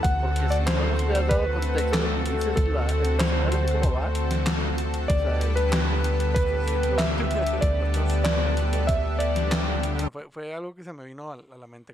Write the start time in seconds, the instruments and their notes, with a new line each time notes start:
Already playing: analog synth pad A4
0.03 analog synth bass D2, analog synth pad D3 A3 C4 F#4, electric grand piano F#5, kick, closed hi-hat
0.36 closed hi-hat
0.50 electric grand piano D5, closed hi-hat
0.66 electric grand piano C5, snare, clap, closed hi-hat
0.99 closed hi-hat
1.15 closed hi-hat
1.29 electric grand piano B4, kick, closed hi-hat
1.62 closed hi-hat
1.78 closed hi-hat
1.93 electric grand piano A4, snare, clap, closed hi-hat
2.26 closed hi-hat
2.41 closed hi-hat
2.56 analog synth bass D2, electric grand piano A4, analog synth pad A4, kick, closed hi-hat
2.89 closed hi-hat
3.05 closed hi-hat
3.19 electric grand piano C5, snare, clap, closed hi-hat
3.52 closed hi-hat
3.68 closed hi-hat
3.82 electric grand piano C5, kick, closed hi-hat
4.15 closed hi-hat
4.31 snare, closed hi-hat
4.47 snare, clap, closed hi-hat
4.78 closed hi-hat
4.94 closed hi-hat
5.08 analog synth bass D2, analog synth pad G3 B3 G4, electric grand piano D5, kick, closed hi-hat
5.41 closed hi-hat
5.56 electric grand piano B4, closed hi-hat
5.73 snare, clap, closed hi-hat
6.04 closed hi-hat
6.20 closed hi-hat
6.34 electric grand piano B4, kick, closed hi-hat
6.68 closed hi-hat
6.83 closed hi-hat
6.98 electric grand piano E5, snare, clap, closed hi-hat
7.31 closed hi-hat
7.47 closed hi-hat
7.61 analog synth bass D2, analog synth pad A4, electric grand piano D5, kick, closed hi-hat
7.94 closed hi-hat
8.10 closed hi-hat
8.24 electric grand piano D5, snare, clap, closed hi-hat
8.57 closed hi-hat
8.73 closed hi-hat
8.87 electric grand piano E5, kick, closed hi-hat
9.19 electric grand piano D5, closed hi-hat
9.36 snare, closed hi-hat
9.52 snare, clap, closed hi-hat
9.83 closed hi-hat
9.99 closed hi-hat